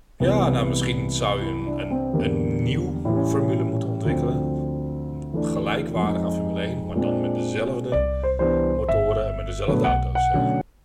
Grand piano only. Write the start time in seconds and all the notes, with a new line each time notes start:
0.20 C2 C3 E3 B3
1.41 E4
1.66 D4
1.91 C4
2.13 E2 D3 G3 A#3
3.05 A2
3.09 E3 G3
3.16 C#4
4.05 D2 D3 F3
4.09 C4
5.34 E3 A3 D4
5.95 F2 F3
6.02 G#3 D#4
6.95 A#2 G#3 C4
7.00 D4
7.92 D5
8.24 C5
8.39 E3 G3 B3 D4 C5
8.88 E5
9.68 D3 F#3 A3 B3
9.84 F#5
10.15 F#5
10.34 D3 F#3 A3 C#4